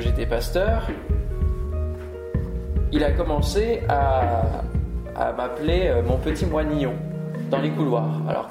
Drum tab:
HH |x--x--x-x--x-x--|x--x--x-x-xx----|x--x--x-x--x-x--|x--x--x-x-xx----|
CP |--------x-------|------------x---|--------x-------|------------x---|
SD |------r-o-------|------r-----o---|------r-o-------|------r-----o-r-|
BD |o-----o---o--o--|------o---o--o--|o-----o---o--o--|------o---o--o--|

HH |x--x--x-x--x-x--|
CP |--------x-------|
SD |------r-o-------|
BD |----------------|